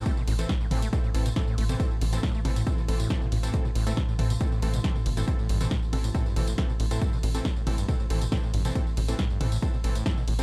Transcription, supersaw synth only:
X:1
M:4/4
L:1/16
Q:1/4=138
K:Am
V:1 name="Supersaw synth"
[E,CA] z2 [E,CA] z2 [E,CA] z [E,CA] z [E,CA] z [E,CA] z2 [E,CA] | [E,CA] z2 [E,CA] z2 [E,CA] z [E,CA] z [E,CA] z [E,CA] z2 [E,CA] | [E,CA] z2 [E,CA] z2 [E,CA] z [E,CA] z [E,CA] z [E,CA] z2 [E,CA] | [E,CA] z2 [E,CA] z2 [E,CA] z [E,CA] z [E,CA] z [E,CA] z2 [E,CA] |
[E,CA] z2 [E,CA] z2 [E,CA] z [E,CA] z [E,CA] z [E,CA] z2 [E,CA] | [E,CA] z2 [E,CA] z2 [E,CA] z [E,CA] z [E,CA] z [E,CA] z2 [E,CA] |]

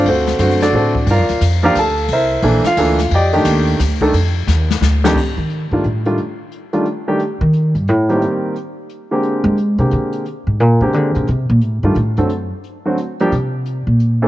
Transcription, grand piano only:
X:1
M:3/4
L:1/8
Q:"Swing" 1/4=176
K:Fmix
V:1 name="Grand piano"
[C^FAc]3 [DFAd]3 | [FBdf]2 z [FBdf] [Aa]2 | [=EBc=e]3 [Ff]3 | [Gdeg]2 z4 |
z6 | z6 | z6 | z6 |
z6 | z6 | z6 | z6 |
z6 | z6 |]
V:2 name="Grand piano"
z2 [D,A,C^F] z [D,A,CA] z | z3 [F,B,DG] z2 | z2 [=E,B,DA] z [E,B,DA] z | z [E,A,DG]3 z [E,A,DA] |
z4 z [F,,E,A,DG] | z3 [E,G,A,DF] z [E,G,A,DF] | z3 [E,G,A,DF] z [E,G,A,DG] | z4 z [E,G,B,CG]- |
[E,G,B,CG]2 z3 [D,_A,B,CG]- | [D,_A,B,CG]2 z [D,A,B,CG]3 | z3 [D,_A,B,CG]3 | z3 [E,G,A,DF] z [D,_G,A,CA] |
z3 [D,^F,A,C^F] z [=F,G,B,DG] | z4 z [=E,B,CDA] |]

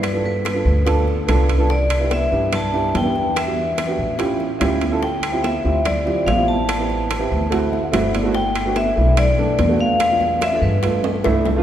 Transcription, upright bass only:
X:1
M:4/4
L:1/8
Q:1/4=144
K:Gmix
V:1 name="Upright bass" clef=bass
G,,3 D,,3 C,,2- | C,,3 G,,3 E,,2- | E,,3 A,,,3 D,,2- | D,,3 D,,3 A,,,2- |
A,,,3 D,,3 G,,,2- | G,,,3 B,,,3 E,,2- | E,,3 G,,3 C,,2 |]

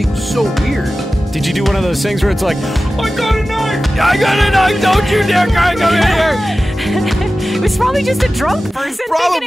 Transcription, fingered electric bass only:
X:1
M:4/4
L:1/16
Q:1/4=110
K:Abmix
V:1 name="Fingered electric bass" clef=bass
D,, z D, z D,,2 D, z D,, z D, D, D,, z D, D, | D,, z D, z D,,2 D, z D,, z D, D, D,, z D, D, | A,,, z A,, z A,,,2 A,, z A,,, z A,, A,, A,,, z A,, A,, | A,,, z A,, z A,,,2 A,, z A,,, z A,, A,, A,,, z A,, A,, |]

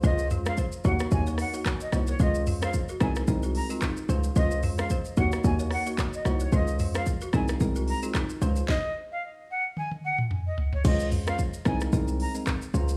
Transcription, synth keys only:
X:1
M:4/4
L:1/16
Q:"Swing 16ths" 1/4=111
K:Db
V:1 name="Synth keys"
[A,DFc]3 [A,DFc] z2 [B,EGd]2 [B,EGd]3 [B,EGd] z2 [B,EGd]2 | [A,DFc]3 [A,DFc] z2 [A,CEB]2 [A,CEB]3 [A,CEB] z2 [A,DFc]2 | [A,DFc]3 [A,DFc] z2 [B,EGd]2 [B,EGd]3 [B,EGd] z2 [B,EGd]2 | [A,DFc]3 [A,DFc] z2 [A,CEB]2 [A,CEB]3 [A,CEB] z2 [A,DFc]2 |
z16 | [A,DFc]3 [A,DFc] z2 [A,CEB]2 [A,CEB]3 [A,CEB] z2 [A,DFc]2 |]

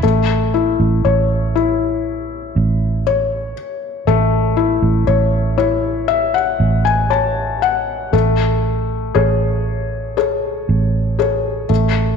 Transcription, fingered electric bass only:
X:1
M:4/4
L:1/16
Q:1/4=59
K:A
V:1 name="Fingered electric bass" clef=bass
A,,,3 A,,, A,,,6 A,,,4 z2 | A,,,3 A,,, A,,,6 A,,,6 | A,,,4 A,,,6 A,,,4 A,,,2 |]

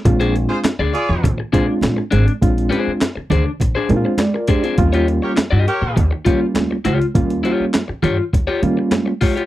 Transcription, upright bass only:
X:1
M:4/4
L:1/16
Q:1/4=102
K:Bbmix
V:1 name="Upright bass" clef=bass
B,,,3 z2 D,, z F,, B,,, z B,, z B,,, z A,,, z | B,,,2 z4 D,, z B,,, z B,, z4 z | E,,3 z2 G,, z B,, E,, z E, z E,, z _D,, z | E,,2 z4 G,, z E,, z E, z4 z |]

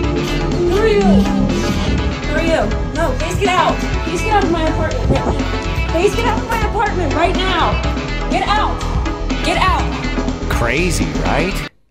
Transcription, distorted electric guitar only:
X:1
M:4/4
L:1/16
Q:"Swing 16ths" 1/4=123
K:Emix
V:1 name="Distorted electric guitar" clef=bass
E, D, D z8 z E, G, D, D | E, D, D z6 z E, z B, E, E, E, | F, E, E z8 z F, A, E, E | F, E, E z8 z F, A, E, E |
E, D, D z8 z E, G, D, D | E, D, D z8 z E, G, D, D |]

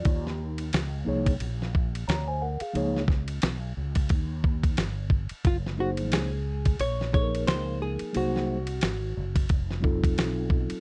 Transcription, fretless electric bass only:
X:1
M:4/4
L:1/16
Q:"Swing 16ths" 1/4=89
K:Gblyd
V:1 name="Fretless electric bass" clef=bass
E,,4 D,,2 C,,2 B,,,4 =D,,3 z | D,,4 _C,,2 D,,2 E,,4 =G,,,3 z | G,,,4 D,,4 B,,,4 D,,3 z | C,,4 A,,,2 G,,,2 F,,,4 _C,,3 z |]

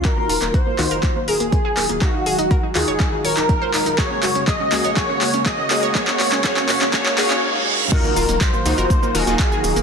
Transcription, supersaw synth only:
X:1
M:4/4
L:1/16
Q:1/4=122
K:Ebdor
V:1 name="Supersaw synth"
[E,EFG]6 [E,EFG]8- [E,EFG]2 | [E,EGf]6 [E,EFG]8- [E,EFG]2 | [B,GA]6 [B,GA]2 [B,GA]6 [B,GA]2 | [B,GA]4 [B,GA]4 [B,GA]2 [B,GA]2 z4 |
[E,EFG]6 [E,EFG]4 [E,EFG] [E,EFG] F4 |]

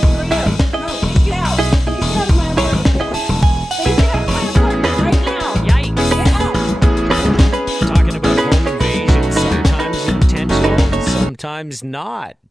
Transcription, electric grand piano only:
X:1
M:4/4
L:1/8
Q:1/4=106
K:E
V:1 name="Electric grand piano"
z8 | z8 | [B,CEG]4- [B,CEG] [B,CEG]3 | [B,CEG]4- [B,CEG] [B,CEG]2 z |
[A,CDF]4- [A,CDF] [A,CDF]3 |]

